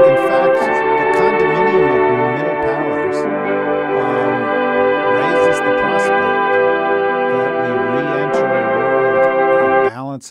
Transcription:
Already playing: felt piano C2 C4 E4 F#4 G4 A4, cello E3, analog synth pad C4 G4 E5, viola G4, violin section C5
0.18 felt piano E4
0.39 felt piano G4
0.61 felt piano D2, cello D3, analog synth pad A3 F#4 D5, viola F#4, violin section A4
0.83 felt piano F#4
1.06 felt piano G4
1.28 felt piano F#4
1.50 felt piano D4
1.73 felt piano F#4
1.94 felt piano A3
2.14 felt piano F#4
2.37 felt piano D4
2.59 felt piano E4
2.81 felt piano D4
3.03 felt piano F#4
3.25 felt piano G2, analog synth pad B3 G4, viola G4, violin section B4
3.45 felt piano G4
3.67 felt piano A4
3.89 felt piano G4
4.10 felt piano D4
4.33 felt piano G4
4.54 felt piano B3
4.75 felt piano G4
4.97 felt piano D4
5.19 felt piano E4
5.39 felt piano D4
5.61 felt piano G4
5.83 felt piano G2, cello E3, analog synth pad E5
6.03 felt piano G4
6.25 felt piano A4
6.47 felt piano G4
6.67 felt piano E4
6.87 felt piano G4
7.08 felt piano B3
7.29 felt piano G4
7.50 felt piano E4
7.72 felt piano F#4
7.93 felt piano E4
8.13 felt piano G4
8.34 felt piano C2, analog synth pad C4 G4, viola G4, violin section C5
8.55 felt piano G4
8.76 felt piano A4
8.97 felt piano G4
9.18 felt piano E4
9.38 felt piano G4
9.61 felt piano C4
9.81 felt piano G4

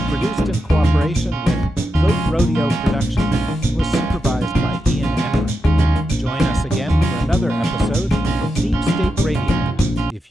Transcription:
Already playing: fingered electric bass A#1, clean electric guitar F3
0.07 clean electric guitar C#4 F4, snare, closed hi-hat, high conga
0.21 clean electric guitar G#3 C#4 F4, snare, closed hi-hat, claves, shekere
0.38 fingered electric bass A#1, clean electric guitar G#3, high conga
0.53 closed hi-hat, shekere
0.70 fingered electric bass D#2, clean electric guitar G#3 C#4 F4, kick, closed hi-hat, claves
0.84 clean electric guitar G#3 F4, muted clean electric guitar stroke, snare, closed hi-hat, high conga, low conga, shekere
1.01 clean electric guitar D#3, closed hi-hat
1.15 fingered electric bass A#1, closed hi-hat, claves, shekere
1.32 clean electric guitar C#4 F4
1.46 fingered electric bass A#1, clean electric guitar F3 G#3 C#4, snare, closed hi-hat, high conga, claves, shekere
1.63 kick
1.77 muted fingered electric bass stroke, closed hi-hat, high conga, shekere
1.94 fingered electric bass D#2, clean electric guitar C#4 F4, snare
2.08 clean electric guitar F3 G#3 C#4 F4, muted fingered electric bass stroke, open hi-hat, low conga, claves, shekere
2.26 fingered electric bass A#1, closed hi-hat
2.39 fingered electric bass A#2, clean electric guitar F3, kick, closed hi-hat, low conga, shekere
2.55 clean electric guitar C#4 F4, high conga
2.70 clean electric guitar G#3 C#4 F4, snare, closed hi-hat, claves, shekere
2.86 fingered electric bass A#1, clean electric guitar G#3, kick, snare, high conga
3.01 closed hi-hat, shekere
3.17 fingered electric bass A#1, clean electric guitar G#3 C#4 F4, kick, snare, closed hi-hat, claves
3.32 clean electric guitar G#3 C#4 F4, snare, open hi-hat, high conga, low conga, shekere
3.48 clean electric guitar D#3
3.62 fingered electric bass A#1, closed hi-hat, claves, shekere
3.79 clean electric guitar C#4 F4, kick
3.93 clean electric guitar F3 G#3 C#4 F4, snare, closed hi-hat, high conga, claves, shekere
4.10 kick, snare, closed hi-hat
4.24 fingered electric bass A#1, clean electric guitar G3, closed hi-hat, high conga, shekere
4.41 clean electric guitar C#4 F4, closed hi-hat, high conga
4.55 fingered electric bass A#1, clean electric guitar F3 G#3 C#4 F4, kick, closed hi-hat, low conga, claves, shekere
4.72 muted fingered electric bass stroke, snare
4.86 fingered electric bass A#1, clean electric guitar F3, kick, snare, closed hi-hat, low conga, shekere
5.03 clean electric guitar C#4 F4, snare, closed hi-hat, high conga
5.17 clean electric guitar G#3 C#4 F4, snare, closed hi-hat, claves, shekere
5.34 fingered electric bass A#1, clean electric guitar G#3, snare, high conga
5.48 closed hi-hat, shekere
5.64 fingered electric bass D#2, clean electric guitar G#3 C#4 F4, kick, closed hi-hat, claves
5.78 clean electric guitar G#3 C#4 F4, closed hi-hat, high conga, low conga, shekere
5.96 clean electric guitar D#3, closed hi-hat
6.10 fingered electric bass A#1, closed hi-hat, claves, shekere
6.26 clean electric guitar C#4 F4
6.40 fingered electric bass A#1, clean electric guitar F3 G#3 C#4 F4, snare, closed hi-hat, high conga, claves, shekere
6.57 kick
6.71 clean electric guitar G3, muted fingered electric bass stroke, closed hi-hat, high conga, shekere
6.88 fingered electric bass D#2, clean electric guitar C#4 F4, snare, high conga
7.01 clean electric guitar F3 G#3 C#4 F4, muted fingered electric bass stroke, open hi-hat, low conga, claves, shekere
7.19 fingered electric bass A#1, snare, closed hi-hat
7.32 fingered electric bass A#2, clean electric guitar F3, kick, closed hi-hat, shekere
7.50 clean electric guitar C#4 F4
7.63 clean electric guitar G#3 C#4 F4, snare, closed hi-hat, claves, shekere
7.80 fingered electric bass A#1, clean electric guitar G#3, kick, snare, high conga
7.94 closed hi-hat, shekere
8.11 fingered electric bass A#1, clean electric guitar G#3 C#4 F4, kick, snare, closed hi-hat, high conga, claves
8.25 clean electric guitar G#3 C#4 F4, open hi-hat, high conga, low conga, shekere
8.42 clean electric guitar D#3
8.55 fingered electric bass A#1, closed hi-hat, high conga, claves, shekere
8.73 clean electric guitar C#4 F4, kick
8.86 clean electric guitar F3 G#3 C#4 F4, snare, closed hi-hat, high conga, claves, shekere
9.03 kick, closed hi-hat, high conga
9.17 fingered electric bass A#1, clean electric guitar G3, closed hi-hat, shekere
9.34 clean electric guitar C#4 F4, closed hi-hat, low conga
9.48 fingered electric bass A#1, clean electric guitar F3 G#3 C#4 F4, kick, closed hi-hat, low conga, claves, shekere
9.66 muted fingered electric bass stroke, low conga
9.79 fingered electric bass A#1, clean electric guitar F3, kick, closed hi-hat, low conga, shekere
9.96 clean electric guitar C#4 F4, snare, closed hi-hat

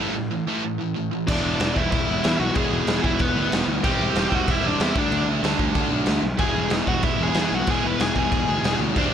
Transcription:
0.00 distorted electric guitar A2 E3 A3
0.16 distorted electric guitar A2 E3
0.31 distorted electric guitar A2 E3
0.47 distorted electric guitar A2 E3 A3
0.63 distorted electric guitar A2 E3
0.80 distorted electric guitar A2 E3
0.96 distorted electric guitar A2 E3
1.12 distorted electric guitar A2 E3
1.27 picked electric bass E1, distorted electric guitar E2 B2, lead electric guitar D4 D5, kick, crash
1.32 distorted electric guitar E3
1.44 picked electric bass E1
1.60 picked electric bass E1, snare, crash
1.74 picked electric bass E1, overdriven electric guitar E2 B2 E3, lead electric guitar E4 E5, kick
1.91 picked electric bass E1, lead electric guitar E4 E5, kick, crash
2.06 picked electric bass E1, distorted electric guitar B2 E3
2.10 distorted electric guitar E2
2.23 distorted electric guitar E2 B2 E3, picked electric bass E2, snare, crash
2.40 picked electric bass B1, lead electric guitar F#4 F#5
2.54 picked electric bass E1, distorted electric guitar E2 B2 E3, lead electric guitar G#4 G#5, kick, crash
2.71 picked electric bass E1
2.87 picked electric bass E1, snare, crash
3.03 picked electric bass E1, overdriven electric guitar E2 B2 E3, lead electric guitar E4 E5, kick
3.19 picked electric bass E1, lead electric guitar B3 B4, kick, crash
3.36 picked electric bass D2, distorted electric guitar E2 B2 E3
3.52 picked electric bass E1, distorted electric guitar E2 B2 E3, snare, crash
3.67 picked electric bass D2
3.83 picked electric bass E1, distorted electric guitar C3 G3 C4, lead electric guitar G4 G5, kick, crash
3.99 picked electric bass E1
4.15 picked electric bass E1, snare, crash
4.30 picked electric bass E1, overdriven electric guitar C3 G3 C4, kick
4.35 lead electric guitar F#4 F#5
4.48 picked electric bass E1, lead electric guitar E4 E5, kick, crash
4.62 picked electric bass E1, distorted electric guitar C3 G3 C4
4.67 lead electric guitar D4 D5
4.78 picked electric bass E2, distorted electric guitar C3 G3 C4, snare, crash
4.82 lead electric guitar E4 E5
4.95 picked electric bass D2, distorted electric guitar D3 A3 D4, lead electric guitar D4 D5, kick
5.12 picked electric bass D2, crash
5.27 picked electric bass D2
5.42 picked electric bass D2, overdriven electric guitar D3 A3 D4, snare, crash
5.59 picked electric bass D2, kick
5.74 picked electric bass D2, distorted electric guitar D3 A3 D4, kick, crash
5.89 picked electric bass B1, distorted electric guitar D3 A3 D4
6.06 picked electric bass D2, snare, crash
6.23 picked electric bass B1
6.38 picked electric bass E1, distorted electric guitar E2 B2 E3, lead electric guitar G#4 G#5, kick, crash
6.56 picked electric bass E1
6.70 picked electric bass E1, snare, crash
6.86 picked electric bass E1, overdriven electric guitar E2 B2 E3, lead electric guitar F#4 F#5, kick
7.03 picked electric bass E1, lead electric guitar E4 E5, kick, crash
7.19 picked electric bass E1, distorted electric guitar B2 E3
7.23 distorted electric guitar E2, lead electric guitar G#4 G#5
7.34 distorted electric guitar E2 B2, picked electric bass E2, snare, crash
7.39 distorted electric guitar E3
7.52 picked electric bass B1, lead electric guitar F#4 F#5
7.67 picked electric bass E1, distorted electric guitar E2 B2 E3, lead electric guitar G#4 G#5, kick, crash
7.85 picked electric bass E1, lead electric guitar B4 B5
8.00 picked electric bass E1, lead electric guitar G#4 G#5, snare, crash
8.14 picked electric bass E1, overdriven electric guitar E2 B2 E3, lead electric guitar G#4, kick
8.19 lead electric guitar G#5
8.32 picked electric bass E1, kick, crash
8.47 picked electric bass D2, distorted electric guitar E2 B2 E3
8.63 picked electric bass E1, distorted electric guitar E2 B2, snare, crash
8.67 distorted electric guitar E3
8.80 picked electric bass D2
8.96 picked electric bass E1, distorted electric guitar C3 G3 C4, lead electric guitar D4 D5, kick, crash

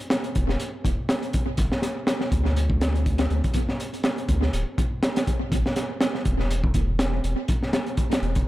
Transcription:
0.00 closed hi-hat
0.10 snare, closed hi-hat
0.24 closed hi-hat
0.35 sub bass E1, kick, closed hi-hat
0.49 snare
0.60 closed hi-hat
0.85 sub bass E1, kick, closed hi-hat
1.09 snare, closed hi-hat
1.23 closed hi-hat
1.33 kick, closed hi-hat
1.57 sub bass G1, kick, closed hi-hat
1.72 snare
1.82 snare, closed hi-hat
2.07 snare, closed hi-hat
2.21 snare
2.32 sub bass D2, kick, closed hi-hat
2.45 snare
2.56 closed hi-hat
2.70 kick
2.81 snare, closed hi-hat
2.95 closed hi-hat
3.06 kick, closed hi-hat
3.18 snare, closed hi-hat
3.30 sub bass D2, closed hi-hat
3.44 kick, closed hi-hat
3.54 kick, closed hi-hat
3.69 snare
3.80 closed hi-hat
3.94 closed hi-hat
4.03 snare, closed hi-hat
4.18 closed hi-hat
4.28 sub bass D2, kick, closed hi-hat
4.42 snare
4.53 sub bass D1, closed hi-hat
4.78 kick, closed hi-hat
5.03 snare, closed hi-hat
5.16 snare, closed hi-hat
5.27 kick, closed hi-hat
5.52 sub bass A1, kick, closed hi-hat
5.66 snare
5.76 snare, closed hi-hat
6.01 snare, closed hi-hat
6.15 snare
6.25 sub bass E1, kick, closed hi-hat
6.40 snare
6.51 closed hi-hat
6.64 kick
6.74 kick, closed hi-hat
6.99 snare, closed hi-hat
7.24 sub bass E1, closed hi-hat
7.48 kick, closed hi-hat
7.63 snare
7.73 snare, closed hi-hat
7.86 closed hi-hat
7.97 kick, closed hi-hat
8.12 snare, closed hi-hat
8.22 sub bass E1, closed hi-hat
8.35 kick, closed hi-hat

